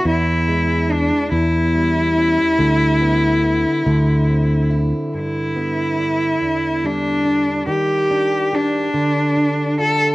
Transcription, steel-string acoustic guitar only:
\new Staff \with { instrumentName = "Steel-string acoustic guitar" } { \time 6/8 \key g \major \tempo 4. = 47 << { e'8 gis8 d'8 r8 g8 cis'8 | r8 b8 b8 r8 c'8 e'8 | r8 b8 d'8 r8 g8 d'8 | r8 d'8 g'8 r8 d'8 f'8 | } \\ { e,4. e,4. | d4. d4. | g,4. e,4. | ees4. d4. | } >> }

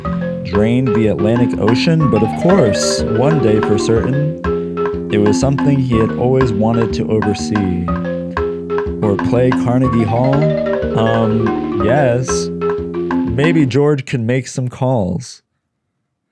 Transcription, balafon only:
\new Staff \with { instrumentName = "Balafon" } { \time 12/8 \key f \dorian \tempo 4. = 122 << { r8 c''4. r4. f'4. r4 | r8 aes''16 g''16 f''16 ees''16 d''16 ees''16 d''16 c''16 d''16 c''16 bes'16 aes'16 bes'16 aes'16 g'16 f'16 g'16 aes'16 g'16 f'16 ees'16 d'16~ | d'16 r16 c''4. r4. f'4. r4 | r8 bes'4. r1 |
r8 c''4. r4. f'4. r4 | r8 f''16 g''16 f''16 ees''16 f''16 ees''16 d''16 ees''16 d''16 c''16 bes'16 aes'16 bes'16 c''16 bes'16 aes'16 g'16 f'16 ees'16 d'16 ees'16 f'16~ | f'16 r16 c''4. r4. f'4. r4 | } \\ { f4 r8 aes'4 aes'4 r8 c'4 c'4 | ees4 r8 g'4 g'4 r8 bes4 bes4 | f4 r8 aes'4 aes'4 r8 c'4 c'4 | ees4 r8 g'4 g'4 r8 bes4 bes4 |
f4 r8 aes'4 aes'4 r8 c'4 c'4 | ees4 r8 g'4 g'4 r8 bes4 bes4 | f4 r8 aes'4 aes'4 r8 c'4 c'4 | } >> }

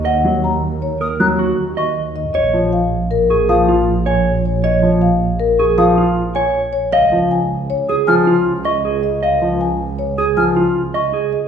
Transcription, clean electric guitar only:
\new Staff \with { instrumentName = "Clean electric guitar" } { \time 6/4 \key ais \phrygian \tempo 4 = 157 dis''8 r2 ais'8 r8 fis'8 r8 dis''8 r4 | cis''8 r2 gis'8 r8 eis'8 r8 cis''8 r4 | cis''8 r2 gis'8 r8 eis'8 r8 cis''8 r4 | dis''8 r2 gis'8 r8 eis'8 r8 dis''8 gis'8 r8 |
dis''8 r2 gis'8 r8 eis'8 r8 dis''8 gis'8 r8 | }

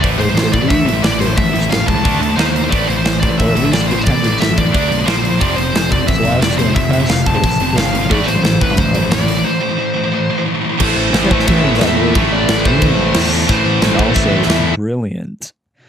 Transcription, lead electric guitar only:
\new Staff \with { instrumentName = "Lead electric guitar" } { \time 4/4 \key a \minor \tempo 4 = 178 d''8 c''4 d''8 e''4 d''8 c''8 | e''4 f''8 a''4. c''4 | d''8 c''4 d''8 e''4 d''8 c''8 | d''4 e''8 d''4. c''4 |
d''8 c''4 d''8 e''4 d''8 c''8 | e''4 f''8 a''4. f''4 | d''8 c''4 b'8 c''4 d''4 | c''2. r4 |
c''2 e''2 | e''8 d''4 c''2 r8 | c''2 e''2 | }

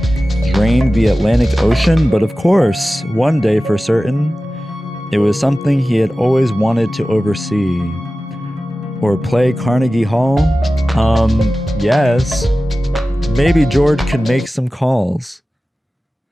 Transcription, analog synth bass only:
\new Staff \with { instrumentName = "Analog synth bass" } { \clef bass \time 4/4 \key des \major \tempo 4 = 116 bes,,2 r8 bes,,16 des,16 bes,,4 | r1 | r1 | r1 |
r1 | des,2 r4. aes,,8 | ges,,2 r4 ges,,16 r8. | }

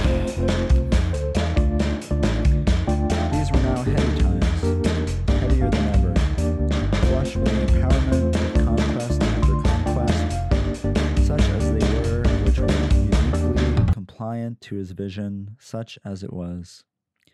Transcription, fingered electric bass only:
\new Staff \with { instrumentName = "Fingered electric bass" } { \clef bass \time 4/4 \key g \dorian \tempo 4 = 138 f,,8 r16 f,,8. c,8 f,8 d,8 e,8 d,8~ | d,8 r16 d,16 a,,8 d8 f,8 d,8 e,8 f,,8 | g,,8 r16 g,,16 d,8 g,8 e,8 f,8 e,8 f,,8 | g,,8 r16 g,,16 d,8 g,8 d,8 e,8 d,8 g,,8 |
f,,8 r16 f,,16 c,8 f,8 d,8 e,4 d,8~ | d,8 r16 d,16 a,,8 d8 f,8 d,8 e,8 f,,8 | g,,8 r16 g,,16 d,8 g,8 g,8 d,8 c,8 f,,8 | g,,8 r16 g,,16 d,8 g,8 d,8 e,8 d,8 f,,8 | }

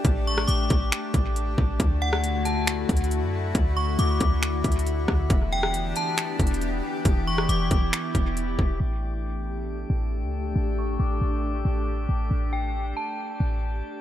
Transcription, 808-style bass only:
\new Staff \with { instrumentName = "808-style bass" } { \clef bass \time 4/4 \key a \mixolydian \tempo 4 = 137 a,,4 a,,8 a,,8 r8 a,,4 a,,8 | d,2~ d,8 d,8. fis,8. | d,4 d,8 d,4 d,4 d,8 | e,,4. r4 e,,4 r8 |
e,,4 e,,8 e,,8 r8 e,,4 e,,8 | a,,2~ a,,8 a,,8. cis,8. | a,,4 a,,8 a,,4 a,,4 a,,8 | a,,4. r4 a,,4 r8 | }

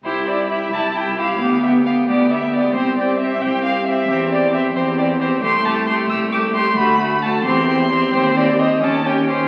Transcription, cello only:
\new Staff \with { instrumentName = "Cello" } { \clef bass \time 6/8 \key c \major \tempo 4. = 89 c,4. c,4. | d,4. d,4. | c,4. c,4. | e,4. e,4. |
\key c \lydian c,4. c,4. | d,4. e,4. | ees,4. ees,4. | }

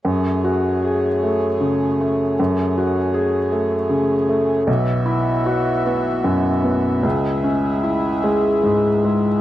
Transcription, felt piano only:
\new Staff \with { instrumentName = "Felt piano" } { \time 3/4 \key fis \minor \tempo 4 = 76 fis,8 fis'8 gis'8 a8 cis8 a8 | fis,8 fis'8 gis'8 a8 cis8 a8 | b,,8 e'8 fis'8 b8 fis,8 b8 | cis,8 cis'8 e'8 gis8 gis,8 gis8 | }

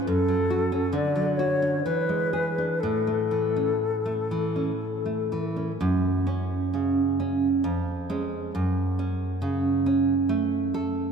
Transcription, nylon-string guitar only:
\new Staff \with { instrumentName = "Nylon-string guitar" } { \time 3/4 \key a \major \tempo 4 = 66 fis,16 fis16 fis'16 cis'16 d16 fis16 fis'16 d'16 e16 gis16 gis'16 d'16 | a,16 a16 e16 cis'8 a16 e16 cis'8 a16 e16 cis'16 | \key fis \minor fis,8 cis'8 cis8 cis'8 eis,8 <gis cis'>8 | fis,8 cis'8 cis8 cis'8 a8 a'8 | }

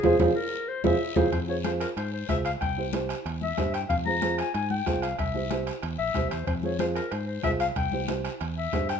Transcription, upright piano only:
\new Staff \with { instrumentName = "Upright piano" } { \time 4/4 \key f \minor \tempo 4 = 186 <f' aes' c''>8 <f' aes' c''>8 r4. <f' aes' c''>8 r8 <f' aes' c''>8 | r8 <f' aes' c''>8 <f' aes' c''>8 r4. <f' aes' c''>8 r8 | r8 <e' g' c''>8 <e' g' c''>8 r4. <e' g' c''>8 r8 | r8 <f' aes' c''>8 <f' aes' c''>8 r4. <f' aes' c''>8 r8 |
r8 <e' g' c''>8 <e' g' c''>8 r4. <e' g' c''>8 r8 | r8 <f' aes' c''>8 <f' aes' c''>8 r4. <f' aes' c''>8 r8 | r8 <e' g' c''>8 <e' g' c''>8 r4. <e' g' c''>8 r8 | }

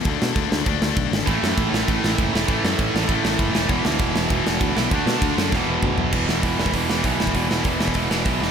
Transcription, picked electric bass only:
\new Staff \with { instrumentName = "Picked electric bass" } { \clef bass \time 4/4 \key a \major \tempo 4 = 197 d,8 b,8 d,8 d,8 d,8 d,8 b,,8 gis,,8 | a,,8 fis,8 a,,8 a,,8 a,,8 a,,8 fis,,8 e,,8 | a,,8 fis,8 a,,8 a,,8 a,,8 a,,8 fis,,8 e,,8 | e,,8 d,8 e,,8 e,,8 e,,8 e,,8 d,8 b,,8 |
d,8 b,8 d,8 fis,8 e,,8 e,,8 d,8 b,,8 | e,,8 e,,8 e,,8 e,,8 e,,8 e,,8 b,,8 e,,8 | e,,8 e,,8 e,,8 e,,8 e,,8 e,,8 b,,8 e,,8 | }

